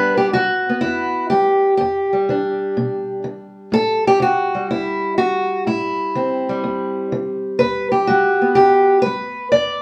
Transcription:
Already playing: E2 G3 B3 D4 B4
0.17 G4
0.33 G3 F#4
0.69 B3
0.81 E2 E4
1.30 G3 G4
1.77 E2 G4
2.13 G3
2.29 E3 D4
2.77 B2
3.24 E3
3.72 A2 A4
4.07 G4
4.20 E3 F#4
4.55 G3
4.71 E2 E4
5.18 E3 F#4
5.67 A2 E4
6.15 E3 C4
6.49 G3
6.64 E2
7.12 E3
7.59 E2 B4
7.92 G4
8.07 G3 F#4
8.42 B3
8.55 E2 G4
9.02 B4
9.06 G3
9.52 E2 D5

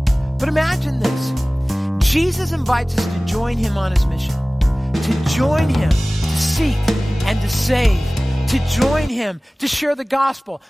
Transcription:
0.07 C2, kick, closed hi-hat
0.40 C2, closed hi-hat
0.72 C2, closed hi-hat
1.04 C3, snare, closed hi-hat
1.37 C2, closed hi-hat
1.69 G2, closed hi-hat
2.01 F1, kick, closed hi-hat
2.34 F1, closed hi-hat
2.66 F1, closed hi-hat
2.98 F2, snare, closed hi-hat
3.31 F1, closed hi-hat
3.63 C#2, closed hi-hat
3.96 C2, kick, closed hi-hat
4.29 C2, closed hi-hat
4.61 C2, kick, closed hi-hat
4.94 D#2, snare
5.10 snare
5.26 D#2, high tom
5.43 mid tom
5.59 D#2, mid tom
5.75 floor tom
5.91 G#1, kick, crash
6.22 D#2, ride
6.55 G#1, ride
6.88 G#1, snare, ride
7.20 G#1, ride
7.53 G1, ride
7.85 F1, kick, ride
8.17 C2, ride
8.49 F1, ride
8.81 F1, snare, ride

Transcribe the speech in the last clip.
But imagine this. Jesus invites us to join him on his mission to join him, to seek and to save, to join him, to share the gospel,